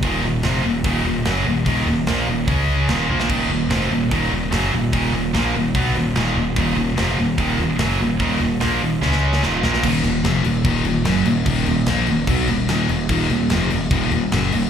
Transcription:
<<
  \new Staff \with { instrumentName = "Distorted electric guitar" } { \clef bass \time 4/4 \key ees \minor \tempo 4 = 147 <ees, bes, ees>8 <ees, bes,>8 <f, c f>8 <ees, bes,>8 <ees, bes, ees>8 <ees, bes,>8 <ges, des ges>8 <ees, bes,>8 | <ees, bes, ees>8 <ees, bes,>8 <bes, f bes>8 <ees, bes,>8 <des aes des'>4 <ees, bes, ees>8 <bes, f bes>8 | <ees, bes, ees>8 <ees, bes,>8 <f, c f>8 <ees, bes,>8 <ees, bes, ees>8 <ees, bes,>8 <ges, des ges>8 <ees, bes,>8 | <ees, bes, ees>8 <ees, bes,>8 <bes, f bes>8 <ees, bes,>8 <ces ges ces'>8 <ees, bes,>8 <ees, bes, ees>8 <ees, bes,>8 |
<ees, bes, ees>8 <ees, bes,>8 <f, c f>8 <ees, bes,>8 <ees, bes, ees>8 <ees, bes,>8 <ges, des ges>8 <ees, bes,>8 | <ees, bes, ees>8 <ees, bes,>8 <bes, f bes>8 <ees, bes,>8 <des aes des'>4 <ees, bes, ees>8 <bes, f bes>8 | <ees, bes, ees>8 <ees, bes,>8 <f, c f>8 <ees, bes,>8 <ees, bes, ees>8 <ees, bes,>8 <ges, des ges>8 <ees, bes,>8 | <ees, bes, ees>8 <ees, bes,>8 <bes, f bes>8 <ees, bes,>8 <ces ges ces'>8 <ees, bes,>8 <ees, bes, ees>8 <ees, bes,>8 |
<ees, bes, ees>8 <ees, bes,>8 <f, c f>8 <ees, bes,>8 <ees, bes, ees>8 <ees, bes,>8 <ges, des ges>8 <ees, bes,>8 | }
  \new Staff \with { instrumentName = "Distorted electric guitar" } { \clef bass \time 4/4 \key ees \minor <ees, bes, ees>8 <ees, bes,>8 <f, c f>8 <ees, bes,>8 <ees, bes, ees>8 <ees, bes,>8 <ges, des ges>8 <ees, bes,>8 | <ees, bes, ees>8 <ees, bes,>8 <bes, f bes>8 <ees, bes,>8 <des aes des'>4 <ees, bes, ees>8 <bes, f bes>8 | <ees, bes, ees>8 <ees, bes,>8 <f, c f>8 <ees, bes,>8 <ees, bes, ees>8 <ees, bes,>8 <ges, des ges>8 <ees, bes,>8 | <ees, bes, ees>8 <ees, bes,>8 <bes, f bes>8 <ees, bes,>8 <ces ges ces'>8 <ees, bes,>8 <ees, bes, ees>8 <ees, bes,>8 |
<ees, bes, ees>8 <ees, bes,>8 <f, c f>8 <ees, bes,>8 <ees, bes, ees>8 <ees, bes,>8 <ges, des ges>8 <ees, bes,>8 | <ees, bes, ees>8 <ees, bes,>8 <bes, f bes>8 <ees, bes,>8 <des aes des'>4 <ees, bes, ees>8 <bes, f bes>8 | r1 | r1 |
r1 | }
  \new Staff \with { instrumentName = "Distorted electric guitar" } { \clef bass \time 4/4 \key ees \minor r1 | r1 | r1 | r1 |
r1 | r1 | <ees, bes, ees>8 <ees, bes,>8 <f, c f>8 <ees, bes,>8 <ees, bes, ees>8 <ees, bes,>8 <ges, des ges>8 <ees, bes,>8 | <ees, bes, ees>8 <ees, bes,>8 <bes, f bes>8 <ees, bes,>8 <ces ges ces'>8 <ees, bes,>8 <ees, bes, ees>8 <ees, bes,>8 |
<ees, bes, ees>8 <ees, bes,>8 <f, c f>8 <ees, bes,>8 <ees, bes, ees>8 <ees, bes,>8 <ges, des ges>8 <ees, bes,>8 | }
  \new Staff \with { instrumentName = "Picked electric bass" } { \clef bass \time 4/4 \key ees \minor ees,,8 ees,,8 f,,8 ees,,8 ees,,8 ees,,8 ges,,8 ees,,8 | ees,,8 ees,,8 bes,,8 ees,,8 des,4 ees,,8 bes,,8 | ees,,8 ees,,8 f,,8 ees,,8 ees,,8 ees,,8 ges,,8 ees,,8 | ees,,8 ees,,8 bes,,8 ees,,8 ces,8 ees,,8 ees,,8 ees,,8 |
ees,,8 ees,,8 f,,8 ees,,8 ees,,8 ees,,8 ges,,8 ees,,8 | ees,,8 ees,,8 bes,,8 ees,,8 des,4 ees,,8 bes,,8 | ees,,8 ees,,8 f,,8 ees,,8 ees,,8 ees,,8 ges,,8 ees,,8 | ees,,8 ees,,8 bes,,8 ees,,8 ces,8 ees,,8 ees,,8 ees,,8 |
ees,,8 ees,,8 f,,8 ees,,8 ees,,8 ees,,8 ges,,8 ees,,8 | }
  \new DrumStaff \with { instrumentName = "Drums" } \drummode { \time 4/4 <hho bd>4 <hho sn>4 <hho bd>4 <hho sn>4 | <hho bd>4 <hho sn>4 <hho bd>4 <hho sn>8 tommh16 sn16 | <cymc bd>4 <hho sn>4 <hho bd>4 <hho sn>4 | <hho bd>4 <hho sn>4 <hho bd>4 <hho sn>4 |
<hho bd>4 <hho sn>4 <hho bd>4 <hho sn>4 | <hho bd>4 <hho sn>4 sn16 sn8 sn16 sn8 sn16 sn16 | <cymc bd>8 cymc8 <cymc sn>8 cymc8 <cymc bd>8 cymc8 <cymc sn>8 cymc8 | <cymc bd>8 cymc8 <cymc sn>8 cymc8 <cymc bd>8 cymc8 <cymc sn>8 cymc8 |
<cymc bd>8 cymc8 <cymc sn>8 cymc8 <cymc bd>8 cymc8 <cymc sn>8 cymc8 | }
>>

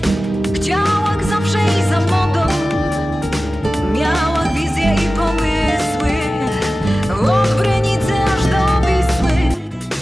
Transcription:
<<
  \new Staff \with { instrumentName = "Steel-string acoustic guitar" } { \time 6/8 \key g \minor \tempo 4. = 50 r2 f''8 a''8 | g''4. d''8 fis''8 g''8~ | g''8 a''8 f''8 g''8 ees''8 d''8 | c''4. ees''8 f''8 g''8 | }
  \new Staff \with { instrumentName = "Viola" } { \time 6/8 \key g \minor g'4 bes'2 | d''4 bes'8 a'4 r8 | bes'4 a'2 | a'2. | }
  \new Staff \with { instrumentName = "Nylon-string guitar" } { \clef bass \time 6/8 \key g \minor << { <g bes ees' bes'>2 ees'4 | bes'4. a'4. | r4 d'2 | r4 ees'4. c'8 | } \\ { ees4. g4. | d4. d4. | g,2~ g,8 g,8 | a,4. f4. | } >> }
  \new Staff \with { instrumentName = "Upright bass" } { \clef bass \time 6/8 \key g \minor ees,4 g,8 g,4. | d,4 d,8 d,4. | g,,4 d,8 d,4 g,,8 | a,,4 c,8 c,4 b,,8 | }
>>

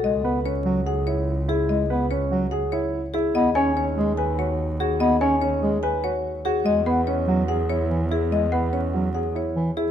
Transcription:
<<
  \new Staff \with { instrumentName = "Celesta" } { \time 4/4 \key e \major \tempo 4 = 145 r1 | r1 | r8 gis''8 r2. | r8 gis''8 r2. |
r8 fis''8 r2. | r8 fis''8 r2. | }
  \new Staff \with { instrumentName = "Marimba" } { \time 4/4 \key e \major dis''8 r8 cis''8 r8 fis''8 cis''8 r8 gis'8 | dis''8 r8 cis''8 r8 fis''8 cis''8 r8 gis'8 | dis''8 r8 cis''8 r8 gis''8 cis''8 r8 gis'8 | dis''8 r8 cis''8 r8 gis''8 cis''8 r8 gis'8 |
dis''8 r8 cis''8 r8 fis''8 cis''8 r8 gis'8 | dis''8 r8 cis''8 r8 fis''8 cis''8 r8 gis'8 | }
  \new Staff \with { instrumentName = "Grand piano" } { \time 4/4 \key e \major r8 b'8 cis'8 fis'8 gis'8 e'8 r8 e'8 | r8 b'8 cis'8 fis'8 gis'8 e'8 r8 e'8 | r8 cis''8 cis'8 gis'8 b'8 fis'8 r8 fis'8 | r8 cis''8 cis'8 gis'8 b'8 fis'8 r8 fis'8 |
r8 b'8 cis'8 fis'8 gis'8 e'8 r8 e'8 | r8 b'8 cis'8 fis'8 gis'8 e'8 r8 e'8 | }
  \new Staff \with { instrumentName = "Bass clarinet" } { \clef bass \time 4/4 \key e \major gis8 b8 r8 fis8 r2 | gis8 b8 r8 fis8 r2 | b8 cis'8 r8 gis8 r2 | b8 cis'8 r8 gis8 r2 |
gis8 b8 r8 fis8 r4 e8 r8 | gis8 b8 r8 fis8 r4 e8 r8 | }
  \new Staff \with { instrumentName = "Double bass" } { \clef bass \time 4/4 \key e \major cis,1~ | cis,1 | dis,1~ | dis,1 |
e,1~ | e,1 | }
>>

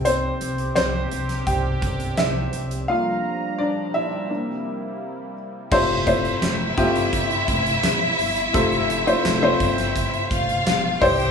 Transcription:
<<
  \new Staff \with { instrumentName = "Violin section" } { \time 4/4 \key f \major \tempo 4 = 85 r1 | r1 | <e' e''>1~ | <e' e''>2~ <e' e''>8 <f' f''>4 <g' g''>8 | }
  \new Staff \with { instrumentName = "Upright piano" } { \time 4/4 \key f \major <c' c''>4 <c' c''>4 <g' g''>4 <e' e''>4 | f''4 <d' d''>8 <e' e''>2 r8 | <a c' e' f' c''>8 <a c' e' f' c''>8. r16 <g a c' e' f' g'>4.~ <g a c' e' f' g'>16 r8. | <a c' e' f' a'>8. <a c' e' f' c''>8 <a c' f' c''>4.~ <a c' f' c''>16 r8 <e' g' c''>8 | }
  \new Staff \with { instrumentName = "Upright piano" } { \time 4/4 \key f \major <g c' e'>8 r2. r8 | <a bes f'>4. r8 <bes d' e'>4. r8 | c4. r2 r8 | c4. r2 g,8 | }
  \new Staff \with { instrumentName = "Analog synth pad" } { \time 4/4 \key f \major <c c' g'>1 | <f g d' bes''>2 <c bes e'>2 | r1 | r1 | }
  \new Staff \with { instrumentName = "Upright bass" } { \clef bass \time 4/4 \key f \major c,8 c,8 c,8 c,8 c,8 c,8 c,8 c,8 | r1 | f,,4 f,,8 g,,8. r16 f,,8 e,,8 g,,8 | f,,4 f,,8 g,,8. r16 f,,8 e,,8 c,8 | }
  \new DrumStaff \with { instrumentName = "Drums" } \drummode { \time 4/4 hh8 hh16 hh16 <hc hh sn>8 hh16 <hh sn>16 <hh bd>8 <hh bd>16 hh16 <hc hh sn>8 hh16 hh16 | r4 r4 r4 r4 | <cymc bd>8 <hh bd>16 hh16 <hc hh sn>8 <hh bd>16 hh16 <hh bd>16 hh16 <hh bd>16 hh16 <hc hh sn>8 hho16 hh16 | <hh bd>16 hh16 hh16 hh16 <hc hh sn>8 <hh bd>16 <hh sn>16 <hh bd>16 hh16 <hh bd>16 hh16 <hc hh sn>8 <hho bd>16 hh16 | }
>>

